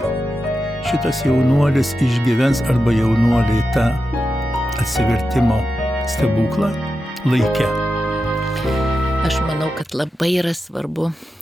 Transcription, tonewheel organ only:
X:1
M:6/8
L:1/8
Q:3/8=49
K:F#
V:1 name="Tonewheel organ"
[G,CFA]3 [F,C=EA]3 | [B,,F,DA]6 | [F,A,CA]3 [F,=G,CDA]3 | [K:Ab] [CEA]3 [G,B,C=EB]3 |]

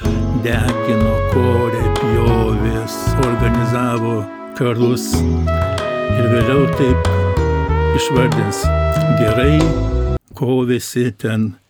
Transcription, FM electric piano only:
X:1
M:4/4
L:1/8
Q:1/4=94
K:E
V:1 name="FM electric piano"
[A,B,EG]6- [A,B,EG] [A,CE=F^F]- | [A,CE=F^F]6- [A,CE=F^F] [A,CEF] | [D,B,FG]6- [D,B,FG] [CE=G^A]- | [CE=G^A]6 [^B,EF=B]2 |]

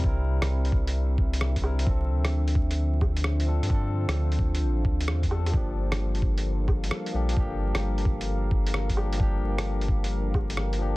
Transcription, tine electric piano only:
X:1
M:4/4
L:1/8
Q:"Swing 16ths" 1/4=131
K:Gdor
V:1 name="Tine electric piano"
[G,CEB]6- [G,CEB] [G,CEB] | [F,CDA]6- [F,CDA] [F,CDA] | [F,CDA]6- [F,CDA] [F,CDA] | [F,B,DG]6- [F,B,DG] [F,B,DG] |
[F,B,DG]6- [F,B,DG] [F,B,DG] | [F,B,DG]6- [F,B,DG] [F,B,DG] |]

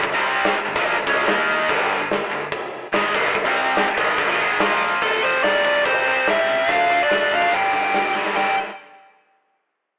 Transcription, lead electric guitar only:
X:1
M:4/4
L:1/16
Q:1/4=144
K:Gm
V:1 name="Lead electric guitar"
z16 | z16 | z16 | [K:F] A2 c2 d4 c4 e4 |
f3 d3 f2 g6 z2 | g2 z12 z2 |]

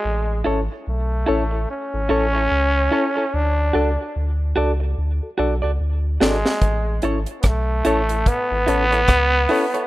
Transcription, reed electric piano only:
X:1
M:4/4
L:1/16
Q:"Swing 16ths" 1/4=73
K:A
V:1 name="Reed electric piano"
z2 [CEA] z3 [CEA] [EA] z [EA] [CEA] z3 [CEA] [EA] | z2 [DFA] z3 [DFA] [FA] z [FA] [DFA] z3 [DFA] [FA] | z2 [CEA] z3 [CEA] [EA] z [EA] [CEA] z3 [CEA] [EA] |]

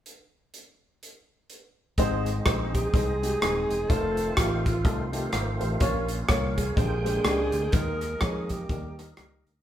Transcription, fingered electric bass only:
X:1
M:4/4
L:1/8
Q:"Swing" 1/4=125
K:Ab
V:1 name="Fingered electric bass" clef=bass
z8 | A,,,2 B,,,2 C,,2 E,,, _F,,, | F,,,2 =A,,,2 C,,2 _A,,, =A,,, | B,,,2 C,,2 B,,,2 D,, =D,, |
E,,2 F,,2 E,,2 D,, =D,, |]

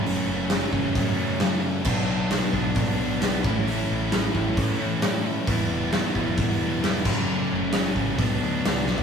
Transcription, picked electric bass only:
X:1
M:4/4
L:1/8
Q:1/4=133
K:Bm
V:1 name="Picked electric bass" clef=bass
F,,, F,,,2 F,,, F,,4 | B,,,3 B,,, B,,,3 A,,,- | A,,, A,,,2 A,,, A,,4 | E,,,3 E,,, E,,,3 F,,,- |
F,,, F,,,2 A,,, B,,, D,, C,, B,,, |]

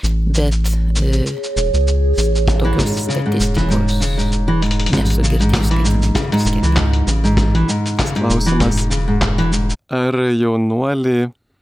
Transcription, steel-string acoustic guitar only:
X:1
M:4/4
L:1/16
Q:"Swing 16ths" 1/4=98
K:A
V:1 name="Steel-string acoustic guitar" clef=bass
z16 | z E, G,,2 C, G,,2 E, G,,2 C, G,,2 E, G,,2 | G,,2 C, G,,2 E, G,,2 C, G,,2 E, G,,2 C, G,,- | G,, E, G,,2 C, G,,2 E, G,,2 C, G,,2 E, G,,2 |]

